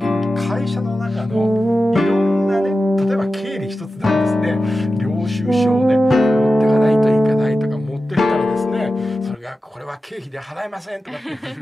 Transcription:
Already playing: A#2 G3 D4 F4
1.32 A3
1.65 A#3
1.96 G3 D4 F4
2.01 G3
4.04 A2 G3
4.09 D#4
5.47 B3
5.80 C4
6.11 D3 A3 C4 F#4
8.17 G3 A#3 F4 A4

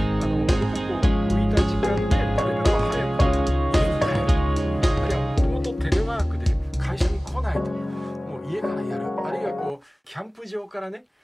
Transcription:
Already playing: G#1 G#2 D#3 G#3 C4 D#4 G#4 C5
0.21 A#1, closed hi-hat
0.48 G#1 G#3 C4 D#4 G#4, kick, snare, closed hi-hat
0.62 floor tom
0.75 F#1 G#3 C4 D#4 G#4, closed hi-hat
1.02 G#1 G#2 F3 G#3 C#4 F4 G#4, kick, closed hi-hat
1.30 G#1, closed hi-hat
1.57 G#1 G#3 C#4 F4 G#4, kick, snare, closed hi-hat
1.83 G#1 C4 G#4, closed hi-hat
1.98 floor tom
2.11 G#1 G#2 F3 G#3 C#4 F4 G#4, kick, closed hi-hat
2.38 A#1 F4 C#5, closed hi-hat
2.65 G#1 G#3 C#4 F4 G#4 D#5, kick, snare, closed hi-hat
2.79 floor tom
2.92 C2 G#3 C#4 F4 G#4, closed hi-hat
3.19 C#2 C#3 D#3 F3 G#3 C#4 D#4 F4 G#4 C#5, kick, closed hi-hat
3.33 closed hi-hat
3.46 C#2 D#4 F4 G#4, closed hi-hat
3.74 C#2 G#3 D#4 F4 G#4 D#5, kick, snare, closed hi-hat
4.01 C#2 F4 C#5, closed hi-hat, floor tom
4.15 floor tom
4.28 C#2 C#3 G#3 D#4 F4 G#4, kick, closed hi-hat
4.55 D#2, snare, closed hi-hat
4.82 C#2 G#3 D#4 F4 G#4, kick, snare, closed hi-hat
4.97 floor tom
5.09 C2 D#4 F4 G#4, closed hi-hat
5.37 C#2 D#3 F3 C#4, kick, closed hi-hat
5.64 closed hi-hat
5.78 C#2
5.92 C#2, kick, snare, closed hi-hat
6.19 D#2, closed hi-hat
6.46 C#2, kick, closed hi-hat
6.73 C2, closed hi-hat
7.00 C#2, kick, snare, closed hi-hat
7.27 C#2, closed hi-hat
7.54 F#1 F#2 G#3 C#4 F#4 C#5
8.62 G#3 C#4 F#4 C#5
8.90 G#4 F5
9.04 A#4 F#5
9.18 C#5 A#5
9.31 C5 G#5
9.45 G#4 F5
9.58 A#4 F#5

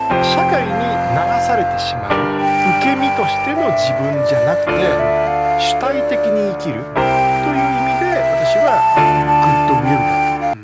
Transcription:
Already playing: C4 E4 A4 C5 A5
0.10 F1 F2 C4 F4 G4 C5 G5
0.69 F5
2.10 G1 G2 D4 G4 A#4 D5
2.41 G5
2.99 G5
3.56 E5
4.04 E5
4.13 D5
4.67 D2 D3 D4 F4 A4 D5
4.99 E5
5.27 F5
5.84 D5
6.96 C2 C3 E4 G4 A#4 C5 G5
7.55 G5
8.13 E5
8.68 A5
8.96 D2 D3 D4 F4 A4 D5
9.26 A5
9.84 G5
10.41 F5

